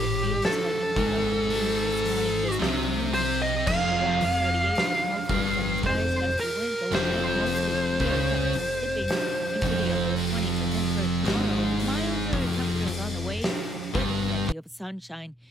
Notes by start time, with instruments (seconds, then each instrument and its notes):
Already playing: picked electric bass G#1, distorted electric guitar A2, lead electric guitar G4
0.42 lead electric guitar A4, snare, open hi-hat
0.96 picked electric bass G#1, distorted electric guitar G#2 G#3, kick, open hi-hat
1.50 open hi-hat
2.06 open hi-hat
2.60 picked electric bass C2, distorted electric guitar C3 C4, snare, open hi-hat
3.13 lead electric guitar C5, open hi-hat
3.42 lead electric guitar D#5
3.67 picked electric bass F1, distorted electric guitar F2 F3, lead electric guitar F5, kick, crash
4.21 picked electric bass F1, distorted electric guitar F2, open hi-hat
4.75 snare, open hi-hat
5.29 picked electric bass G1, distorted electric guitar G2 G3, kick, open hi-hat
5.83 picked electric bass F1, distorted electric guitar F2, lead electric guitar C5, kick, open hi-hat
6.38 lead electric guitar A#4, open hi-hat
6.92 picked electric bass F1, distorted electric guitar F2 F3, lead electric guitar C5, snare, open hi-hat
7.46 open hi-hat
8.00 picked electric bass C#2, distorted electric guitar C#3 C#4, kick, open hi-hat
8.53 picked electric bass F1, distorted electric guitar F2, open hi-hat
9.08 snare, open hi-hat
9.61 picked electric bass F1, distorted electric guitar F2 F3, kick, open hi-hat
10.16 open hi-hat
10.71 open hi-hat
11.25 picked electric bass G#1, distorted electric guitar G#2 G#3, snare, open hi-hat
11.80 open hi-hat
12.33 picked electric bass F1, distorted electric guitar F2 F3, kick, open hi-hat
12.86 picked electric bass F1, distorted electric guitar F2, open hi-hat
13.41 snare, open hi-hat
13.94 picked electric bass G1, distorted electric guitar G2 G3, kick, open hi-hat
14.49 picked electric bass F1, distorted electric guitar F2, kick